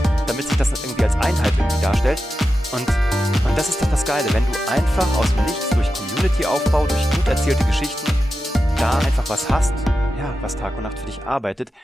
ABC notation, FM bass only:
X:1
M:4/4
L:1/16
Q:"Swing 16ths" 1/4=127
K:Gm
V:1 name="FM bass" clef=bass
E,, z6 z E,,2 E,,3 E,,3 | G,,, z6 z G,,,2 G,,3 G,, z2 | C,, z6 z C,,2 C,,3 C,, z2 | D,, z6 z D,,2 D,,3 D,,3 |
E,, z6 z E,,2 E,, E,, z4 | G,,, z2 G,,,2 z8 z3 |]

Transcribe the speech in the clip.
damit sich das irgendwie als Einheit irgendwie darstellt. Und und das ist doch das Geile, wenn du einfach aus dem Nichts durch Community-Aufbau, durch gut erzählte Geschichten da einfach was hast, ja, was Tag und Nacht für dich arbeitet,